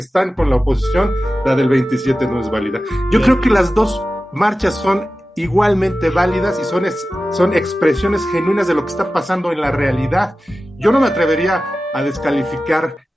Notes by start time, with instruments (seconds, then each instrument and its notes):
0.37 upright bass G1
0.82 clarinet A4
1.22 accordion G3 A#3 D4, clarinet A#4
1.44 clarinet A#4
1.65 clarinet A4
2.06 upright bass D2, accordion G3 A#3 D4, clarinet G4
2.15 clarinet A4
2.24 clarinet G4
2.31 clarinet A4
2.39 clarinet G4
2.47 clarinet A4
2.57 clarinet G4
2.89 upright bass G1, clarinet F4
3.76 accordion G3 A#3 D4
4.59 upright bass D2, accordion G3 A#3 D4
5.44 upright bass A#1
5.84 clarinet A4
6.27 accordion F3 A#3 D4, clarinet A#4
6.45 clarinet C#5
6.50 clarinet A#4
6.70 clarinet A4
7.10 upright bass F2, accordion F3 A#3 D4, clarinet G4
7.95 upright bass D2, clarinet F#4
8.12 clarinet F4
8.80 accordion F3 A3 D4
9.64 upright bass A1, accordion F3 A3 D4
10.48 upright bass G1
10.83 clarinet E5
10.90 clarinet D5
11.31 accordion G3 A#3 D4
11.53 clarinet C#5
11.74 clarinet D5
12.07 clarinet C#5
12.15 upright bass D2, accordion G3 A#3 D4, clarinet A#4